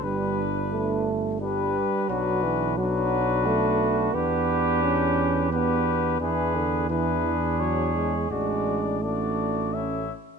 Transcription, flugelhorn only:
X:1
M:3/4
L:1/8
Q:1/4=87
K:Glyd
V:1 name="Flugelhorn"
B3 z B2 | [K:Edor] F2 F4 | G4 G2 | ^G2 G4 |
F2 F2 E z |]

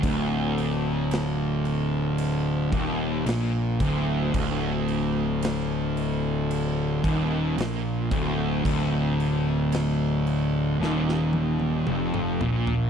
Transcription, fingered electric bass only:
X:1
M:4/4
L:1/8
Q:1/4=56
K:Dm
V:1 name="Fingered electric bass" clef=bass
D,,,4- D,,, _E,,, B,,, D,,, | D,,,4- D,,, _E,,, B,,, D,,, | D,,,4 _E,,,2 F,,, B,,, |]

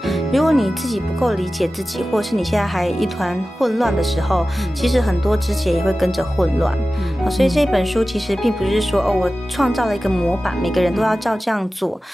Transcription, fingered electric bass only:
X:1
M:4/4
L:1/8
Q:1/4=63
K:E
V:1 name="Fingered electric bass" clef=bass
E,,2 E,,3 E,,2 z | C,,2 C,,3 C,,2 B,,,- | B,,,2 B,,,3 B,,,2 z |]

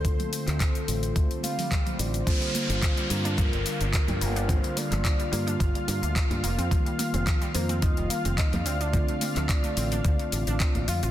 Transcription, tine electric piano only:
X:1
M:4/4
L:1/8
Q:"Swing 16ths" 1/4=108
K:Gm
V:1 name="Tine electric piano"
[D,A,CF]3 [D,A,CF]4- [D,A,CF] | [D,G,B,F]3 [D,G,B,F]4- [D,G,B,F] | [D,G,B,F]3 [D,G,B,F]4 z | [E,G,B,F]3 [E,G,B,F]4 z |
[D,A,CF]3 [D,A,CF]4- [D,A,CF] |]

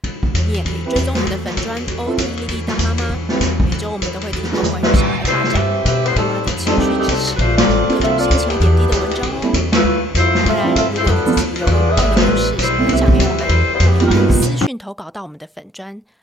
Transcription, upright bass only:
X:1
M:4/4
L:1/8
Q:"Swing" 1/4=196
K:Am
V:1 name="Upright bass" clef=bass
z2 E,,3 z E,,2- | E,, z E,,3 z E,,2- | E,, z E,,3 z E,,2- | E,, z E,,3 z E,,2 |
A,,2 C,2 G,,2 B,,2 | A,,2 F,,2 D,,2 C,,2 | _B,,,2 A,,, z C,,2 D,,2 | E,,2 D,,2 ^C,, z E,,2 |
D,,2 F,,2 A,,2 G,,2 | F,, z D,,2 E,,2 ^G,,,2 | A,,,2 B,,,2 C,,2 D,,2 | E,, z F,,2 G,,2 B,,2 |]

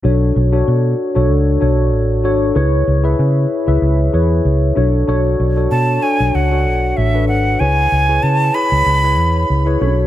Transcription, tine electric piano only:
X:1
M:4/4
L:1/16
Q:"Swing 16ths" 1/4=95
K:Bdor
V:1 name="Tine electric piano"
[DFAc]2 z [DFAc]2 z2 [DFAc]2 z [DFAc]2 z2 [DFAc] z | [EGBc]2 z [EGBe]2 z2 [EGBe]2 z [EGBc]2 z2 [DFAc]2 | [DFAc]2 z [DFAc]2 z [DFAc]2 z [DFAc]2 z2 [DFAB]2 z | [EGBc]2 z [EGBc]2 z [EGBc]2 z [EGBc]2 z2 [EGBc] [CDFAc]2 |]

